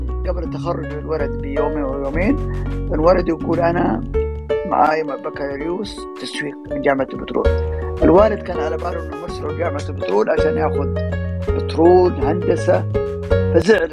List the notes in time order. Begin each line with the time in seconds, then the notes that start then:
Already playing: B1 F#4 B4 C#5
0.09 F#4
0.45 C#2 C#4
0.83 C#5
1.19 F#1 A#4
1.56 A#4 C#5 D#5
1.93 C#4
2.13 F#1 C#5
2.29 F#1 F#4
2.66 C#4 A#4
3.03 F#4
3.40 F#1 C#4
3.77 C#5
4.14 D2 A4
4.49 A4 D5
4.87 D4
5.08 C#5
5.24 F#4
5.60 D4 A4
5.97 F#4
6.34 D4
6.71 D5
7.08 F#4
7.45 D#2 A#4 C#5
7.82 F#4
8.02 D#2 D#5
8.18 D#2 C#5
8.55 F#4 A#4
8.92 C#5
9.12 G#4
9.28 F#2 F#4
9.49 A#4
9.65 C#5
10.01 F#4 C#5
10.37 F2 A#4 C#5
10.74 G#4
10.96 D#5
11.12 C#5
11.47 F2 G#4 A#4
11.85 C#5
12.05 G#4
12.21 G#2 G#4
12.42 A#4
12.58 C#5
12.94 F2 G#4 C#5
13.30 F#2 A#4 C#5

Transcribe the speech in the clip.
قبل التخرج الولد بيومين أو يومين الولد يقول أنا معاي بكالوريوس تسويق من جامعة البترول الوالد كان على باله إنه مرسله جامعه البترول عشان يأخذ بترول هندسة. فزعل